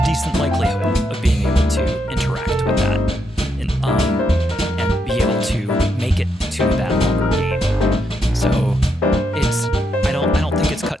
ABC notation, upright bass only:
X:1
M:4/4
L:1/8
Q:"Swing" 1/4=198
K:Cmix
V:1 name="Upright bass" clef=bass
D,,2 F,,2 G,,2 A,,2 | C,,2 D,,2 B,,,2 C,, z | F,,,2 G,,,2 A,,,2 _D,,2 | C,,2 D,,2 E,,2 F,,2 |
G,, z A,,2 B,,2 G,,2 | F,,2 _E,,2 (3C,, A,,, F,,, A,,,2 | F,,,2 G,,,2 A,,,2 B,,,2 | C,,2 E,,2 G,,2 B,,2 |
G,,2 F,,2 E,,2 D,,2 |]